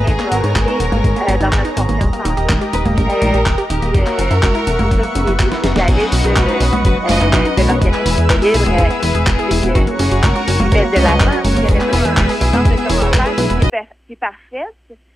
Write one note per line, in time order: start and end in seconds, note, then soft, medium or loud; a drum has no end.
0.00 1.97 B3 medium
0.00 1.97 G#4 medium
0.00 3.91 A#5 medium
0.07 0.18 G#1 loud
0.07 0.16 G#3 medium
0.07 0.30 G#4 loud
0.07 1.99 C#5 medium
0.07 kick loud
0.07 closed hi-hat medium
0.20 0.28 A#3 medium
0.20 clap soft
0.20 closed hi-hat soft
0.32 0.42 G#1 loud
0.32 0.37 B3 medium
0.32 1.77 A#4 loud
0.32 closed hi-hat medium
0.44 0.54 G#2 medium
0.44 0.52 D#4 medium
0.44 closed hi-hat soft
0.56 0.66 G#1 loud
0.56 0.64 G#4 loud
0.56 kick loud
0.56 clap loud
0.56 closed hi-hat medium
0.56 high conga medium
0.68 0.73 D#4 medium
0.68 closed hi-hat soft
0.80 0.91 D#1 medium
0.80 0.89 B3 medium
0.80 closed hi-hat medium
0.92 1.03 G#1 medium
0.92 0.97 A#3 loud
0.92 closed hi-hat soft
0.92 high conga medium
1.04 1.15 G#1 loud
1.04 1.13 G#3 medium
1.04 kick loud
1.04 closed hi-hat medium
1.16 1.25 A#3 medium
1.16 closed hi-hat soft
1.28 1.39 G#1 medium
1.28 1.34 B3 medium
1.28 closed hi-hat medium
1.40 1.51 G#1 medium
1.40 1.49 D#4 medium
1.40 closed hi-hat soft
1.53 1.63 G#1 loud
1.53 1.64 G#4 medium
1.53 kick loud
1.53 clap loud
1.53 closed hi-hat medium
1.65 1.70 D#4 loud
1.65 closed hi-hat soft
1.77 1.87 G#1 medium
1.77 1.85 B3 medium
1.77 closed hi-hat medium
1.89 1.99 G#1 medium
1.89 2.00 A#3 medium
1.89 closed hi-hat soft
2.01 2.12 D#1 medium
2.01 2.09 G3 medium
2.01 3.93 G4 medium
2.01 5.84 A#4 medium
2.01 3.93 D#5 medium
2.01 kick loud
2.01 closed hi-hat medium
2.13 2.22 A#3 medium
2.13 closed hi-hat soft
2.25 2.36 D#1 medium
2.25 2.30 D#4 medium
2.25 closed hi-hat medium
2.37 2.48 D#1 medium
2.37 2.46 G4 medium
2.37 closed hi-hat soft
2.49 2.60 D#1 loud
2.49 2.58 A#4 loud
2.49 kick loud
2.49 clap loud
2.49 closed hi-hat medium
2.49 high conga medium
2.61 2.66 G4 loud
2.61 closed hi-hat soft
2.73 2.84 D#1 medium
2.73 2.82 D#4 medium
2.73 2.84 B4 loud
2.73 closed hi-hat medium
2.85 2.96 D#1 medium
2.85 2.91 A#3 loud
2.85 closed hi-hat soft
2.85 high conga medium
2.98 3.08 A#1 loud
2.98 3.06 G3 medium
2.98 3.66 A#4 loud
2.98 kick loud
2.98 closed hi-hat medium
3.10 3.18 A#3 medium
3.10 closed hi-hat soft
3.22 3.32 A#1 medium
3.22 3.27 D#4 medium
3.22 closed hi-hat medium
3.22 high conga medium
3.34 3.44 A#1 medium
3.34 3.43 G4 medium
3.34 closed hi-hat soft
3.46 3.57 D#1 loud
3.46 3.58 A#4 medium
3.46 kick loud
3.46 clap loud
3.46 closed hi-hat medium
3.58 3.63 G4 loud
3.58 closed hi-hat soft
3.70 3.81 D#1 medium
3.70 3.79 D#4 medium
3.70 3.93 G4 medium
3.70 closed hi-hat medium
3.82 3.93 D#1 medium
3.82 3.94 A#3 medium
3.82 closed hi-hat soft
3.94 4.05 F#1 loud
3.94 4.03 F#3 medium
3.94 5.40 A#4 loud
3.94 5.86 E5 medium
3.94 5.86 F#5 medium
3.94 5.86 C#6 medium
3.94 kick loud
3.94 closed hi-hat medium
4.06 4.15 A#3 medium
4.06 clap soft
4.06 closed hi-hat soft
4.18 4.29 F#1 loud
4.18 4.24 C#4 medium
4.18 closed hi-hat medium
4.31 4.41 F#2 medium
4.31 4.39 E4 medium
4.31 closed hi-hat soft
4.43 4.53 F#1 loud
4.43 4.51 F#4 loud
4.43 kick loud
4.43 clap loud
4.43 closed hi-hat medium
4.43 high conga medium
4.55 4.60 E4 loud
4.55 closed hi-hat soft
4.67 4.78 E1 medium
4.67 4.76 C#4 medium
4.67 closed hi-hat medium
4.79 4.90 F#1 medium
4.79 4.84 A#3 loud
4.79 closed hi-hat soft
4.79 high conga medium
4.91 5.02 F#1 loud
4.91 5.00 F#3 medium
4.91 kick loud
4.91 closed hi-hat medium
4.91 swell medium
5.03 5.12 A#3 medium
5.03 closed hi-hat soft
5.15 5.26 F#1 medium
5.15 5.21 C#4 medium
5.15 closed hi-hat medium
5.27 5.38 F#1 medium
5.27 5.36 E4 medium
5.27 closed hi-hat soft
5.40 5.50 F#1 loud
5.40 5.51 F#4 medium
5.40 kick loud
5.40 clap loud
5.40 closed hi-hat medium
5.52 5.57 E4 loud
5.52 snare soft
5.52 closed hi-hat soft
5.64 5.74 F#1 medium
5.64 5.72 C#4 medium
5.64 snare medium
5.64 closed hi-hat medium
5.76 5.86 E1 medium
5.76 5.87 A#3 medium
5.76 snare medium
5.76 closed hi-hat soft
5.88 5.99 B1 loud
5.88 5.97 F#3 medium
5.88 7.54 F#3 medium
5.88 7.54 C#4 medium
5.88 7.54 D#4 medium
5.88 6.11 D#4 medium
5.88 6.11 G#4 medium
5.88 7.55 B4 medium
5.88 9.71 B4 medium
5.88 7.80 D#5 medium
5.88 7.80 F#5 medium
5.88 7.80 C#6 medium
5.88 kick loud
5.88 closed hi-hat medium
5.88 crash loud
6.00 6.09 B3 medium
6.00 closed hi-hat soft
6.12 6.23 B1 loud
6.12 6.17 C#4 medium
6.12 6.35 F#4 medium
6.12 6.35 A#4 medium
6.12 open hi-hat loud
6.24 6.35 B1 medium
6.24 6.33 D#4 medium
6.24 closed hi-hat medium
6.36 6.47 B1 loud
6.36 6.45 F#4 loud
6.36 6.85 F#4 medium
6.36 6.84 B4 loud
6.36 kick loud
6.36 clap loud
6.36 closed hi-hat medium
6.36 high conga medium
6.49 6.54 D#4 loud
6.49 closed hi-hat soft
6.60 6.71 B1 medium
6.60 6.69 C#4 medium
6.60 open hi-hat loud
6.73 6.83 B1 medium
6.73 6.78 B3 loud
6.73 closed hi-hat medium
6.73 high conga medium
6.85 6.95 F#1 loud
6.85 6.93 F#3 medium
6.85 6.96 F#4 medium
6.85 6.96 B4 loud
6.85 kick loud
6.85 closed hi-hat medium
6.97 7.05 B3 medium
7.09 7.20 F#1 medium
7.09 7.14 C#4 medium
7.09 7.55 B4 medium
7.09 7.54 D#5 loud
7.09 open hi-hat loud
7.09 high conga medium
7.21 7.32 F#1 medium
7.21 7.30 D#4 medium
7.21 clap soft
7.21 closed hi-hat medium
7.33 7.44 B1 loud
7.33 7.45 F#4 medium
7.33 kick loud
7.33 clap loud
7.33 closed hi-hat medium
7.45 7.50 D#4 loud
7.45 closed hi-hat soft
7.57 7.68 B1 medium
7.57 7.79 F#3 medium
7.57 7.66 C#4 medium
7.57 7.79 C#4 medium
7.57 7.79 D#4 medium
7.57 7.82 A#4 medium
7.57 7.79 B4 loud
7.57 7.82 C#5 medium
7.57 open hi-hat loud
7.57 high conga medium
7.69 7.80 B1 medium
7.69 7.81 B3 medium
7.69 closed hi-hat medium
7.81 7.92 E1 loud
7.81 7.90 G#3 medium
7.81 9.48 G#3 medium
7.81 9.48 B3 medium
7.81 9.48 E4 medium
7.81 8.27 G#4 medium
7.81 8.27 B4 loud
7.81 9.48 B4 medium
7.81 9.73 E5 medium
7.81 9.73 G#5 medium
7.81 9.73 E6 medium
7.81 kick loud
7.81 closed hi-hat medium
7.94 8.02 B3 medium
7.94 clap soft
7.94 closed hi-hat soft
8.06 8.16 E1 loud
8.06 8.11 E4 medium
8.06 open hi-hat loud
8.18 8.28 E2 medium
8.18 8.26 G#4 medium
8.18 closed hi-hat medium
8.30 8.41 E1 loud
8.30 8.42 E4 medium
8.30 8.41 A#4 medium
8.30 8.39 B4 loud
8.30 kick loud
8.30 clap loud
8.30 closed hi-hat medium
8.30 high conga medium
8.42 8.47 G#4 loud
8.42 open hi-hat medium
8.54 8.65 B1 medium
8.54 8.63 E4 medium
8.54 9.00 E4 medium
8.54 8.99 G#4 loud
8.54 open hi-hat loud
8.66 8.77 E1 medium
8.66 8.71 B3 loud
8.66 closed hi-hat medium
8.66 high conga medium
8.78 8.89 E1 loud
8.78 8.87 G#3 medium
8.78 kick loud
8.78 closed hi-hat medium
8.90 8.99 B3 medium
8.90 closed hi-hat soft
9.02 9.13 E1 loud
9.02 9.08 E4 medium
9.02 9.25 G#4 medium
9.02 9.27 B4 medium
9.02 open hi-hat loud
9.15 9.25 E1 medium
9.15 9.23 G#4 medium
9.15 closed hi-hat medium
9.27 9.37 E1 loud
9.27 9.64 E4 medium
9.27 9.63 G#4 loud
9.27 9.38 B4 medium
9.27 kick loud
9.27 clap loud
9.27 closed hi-hat medium
9.39 9.44 G#4 loud
9.39 closed hi-hat soft
9.51 9.62 E1 loud
9.51 9.72 G#3 medium
9.51 9.72 B3 medium
9.51 9.72 E4 medium
9.51 9.60 E4 medium
9.51 9.72 B4 loud
9.51 open hi-hat loud
9.63 9.74 E1 medium
9.63 9.75 B3 medium
9.63 closed hi-hat medium
9.75 9.86 F#1 loud
9.75 11.42 F#3 medium
9.75 9.84 F#3 medium
9.75 11.42 C#4 medium
9.75 9.87 C#4 medium
9.75 9.86 F#4 medium
9.75 11.42 F#4 medium
9.75 11.42 C#5 medium
9.75 11.67 C#5 medium
9.75 11.67 F#5 medium
9.75 11.67 A#5 medium
9.75 11.67 C#6 medium
9.75 kick loud
9.75 closed hi-hat medium
9.87 9.96 A#3 medium
9.87 closed hi-hat soft
9.99 10.10 F#1 loud
9.99 10.05 C#4 medium
9.99 10.22 E4 medium
9.99 10.22 G#4 medium
9.99 open hi-hat loud
10.11 10.22 F#1 medium
10.11 10.20 F#4 medium
10.11 closed hi-hat medium
10.23 10.34 F#1 loud
10.23 10.72 F#4 medium
10.23 10.70 A#4 loud
10.23 10.32 A#4 loud
10.23 kick loud
10.23 clap loud
10.23 closed hi-hat medium
10.23 high conga medium
10.36 10.41 F#4 loud
10.36 closed hi-hat soft
10.48 10.58 F#1 medium
10.48 10.56 C#4 medium
10.48 open hi-hat loud
10.60 10.70 F#1 medium
10.60 10.65 A#3 loud
10.60 closed hi-hat medium
10.60 high conga medium
10.71 10.82 C#2 loud
10.71 10.81 F#3 medium
10.71 10.83 F#4 medium
10.71 10.82 A#4 loud
10.71 kick loud
10.71 closed hi-hat medium
10.84 10.93 A#3 medium
10.95 11.07 C#2 medium
10.95 11.01 C#4 medium
10.95 11.41 B4 medium
10.95 11.41 D#5 loud
10.95 open hi-hat loud
10.95 high conga medium
11.08 11.19 C#2 medium
11.08 11.17 F#4 medium
11.08 clap soft
11.08 closed hi-hat medium
11.20 11.31 F#1 loud
11.20 11.32 A#4 medium
11.20 kick loud
11.20 clap loud
11.20 closed hi-hat medium
11.32 11.38 F#4 loud
11.32 closed hi-hat soft
11.44 11.55 F#1 loud
11.44 11.66 A#3 medium
11.44 11.66 C#4 medium
11.44 11.53 C#4 medium
11.44 11.66 F#4 medium
11.44 11.68 A#4 medium
11.44 11.67 C#5 loud
11.44 11.66 C#5 loud
11.44 open hi-hat loud
11.44 high conga medium
11.57 11.67 F#1 medium
11.57 11.68 A#3 medium
11.57 closed hi-hat medium
11.69 11.79 E1 loud
11.69 13.35 G#3 medium
11.69 11.77 G#3 medium
11.69 13.35 B3 medium
11.69 13.35 E4 medium
11.69 12.17 G#4 medium
11.69 12.16 B4 loud
11.69 13.35 B4 medium
11.69 13.70 B4 medium
11.69 13.60 E5 medium
11.69 13.61 G#5 medium
11.69 13.60 E6 medium
11.69 kick loud
11.69 closed hi-hat medium
11.81 11.89 B3 medium
11.81 clap soft
11.81 closed hi-hat soft
11.93 12.03 E1 loud
11.93 11.98 E4 medium
11.93 open hi-hat loud
12.05 12.16 E2 medium
12.05 12.14 G#4 medium
12.05 closed hi-hat medium
12.17 12.28 E1 loud
12.17 12.39 G#4 medium
12.17 12.39 B4 loud
12.17 12.26 B4 loud
12.17 kick loud
12.17 clap loud
12.17 closed hi-hat medium
12.17 high conga medium
12.29 12.34 G#4 loud
12.29 open hi-hat medium
12.41 12.52 B1 medium
12.41 12.50 E4 medium
12.41 12.87 E4 medium
12.41 12.86 G#4 loud
12.41 open hi-hat loud
12.53 12.64 E1 medium
12.53 12.59 B3 loud
12.53 closed hi-hat medium
12.53 high conga medium
12.65 12.76 E1 loud
12.65 12.74 G#3 medium
12.65 kick loud
12.65 closed hi-hat medium
12.78 12.86 B3 medium
12.78 closed hi-hat soft
12.89 13.00 E1 loud
12.89 12.95 E4 medium
12.89 13.14 A#4 medium
12.89 13.14 C#5 loud
12.89 open hi-hat loud
13.02 13.12 E1 medium
13.02 13.10 G#4 medium
13.02 closed hi-hat medium
13.13 13.24 E1 loud
13.13 13.51 G#4 medium
13.13 13.50 B4 loud
13.13 13.25 B4 medium
13.13 kick loud
13.13 clap loud
13.13 closed hi-hat medium
13.26 13.31 G#4 loud
13.26 closed hi-hat soft
13.38 13.49 B1 medium
13.38 13.59 G#3 medium
13.38 13.59 B3 medium
13.38 13.59 E4 medium
13.38 13.47 E4 medium
13.38 13.59 B4 loud
13.38 open hi-hat loud
13.50 13.61 E1 medium
13.50 13.62 B3 medium
13.50 closed hi-hat medium
13.62 13.70 B1 loud
13.62 13.70 F#3 medium
13.62 13.70 C#4 medium
13.62 13.70 D#4 medium
13.62 13.70 B4 medium
13.62 13.70 D#5 loud
13.62 13.70 D#5 medium
13.62 13.70 F#5 medium
13.62 13.70 C#6 medium
13.62 kick loud
13.62 closed hi-hat medium